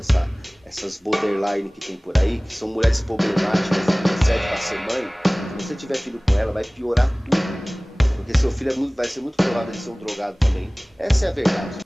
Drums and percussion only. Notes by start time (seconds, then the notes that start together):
0.09 kick, closed hi-hat
0.44 closed hi-hat
0.77 closed hi-hat
1.12 cross-stick, closed hi-hat
1.47 closed hi-hat
1.81 closed hi-hat
2.15 kick, closed hi-hat
2.50 closed hi-hat
2.83 kick, closed hi-hat
3.19 snare
3.36 snare
3.54 snare
3.71 snare
3.88 snare
4.05 snare
4.21 kick, crash
4.56 closed hi-hat
4.89 closed hi-hat
5.25 snare, closed hi-hat
5.59 closed hi-hat
5.94 closed hi-hat
6.28 kick, closed hi-hat
6.63 closed hi-hat
6.97 kick, closed hi-hat
7.32 snare, closed hi-hat
7.66 closed hi-hat
8.00 kick, closed hi-hat
8.35 kick, closed hi-hat
8.70 closed hi-hat
9.03 closed hi-hat
9.38 snare, closed hi-hat
9.73 closed hi-hat
10.08 closed hi-hat
10.42 kick, closed hi-hat
10.77 closed hi-hat
11.10 kick, closed hi-hat
11.45 snare, closed hi-hat
11.79 closed hi-hat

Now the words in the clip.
essa, essas borderline que tem por aí, que são mulheres problemáticas, que não servem para ser mãe, se você tiver filho com ela, vai piorar tudo. Porque seu filho é muito, vai ser muito provável de ser um drogado também. Essa é a verdade.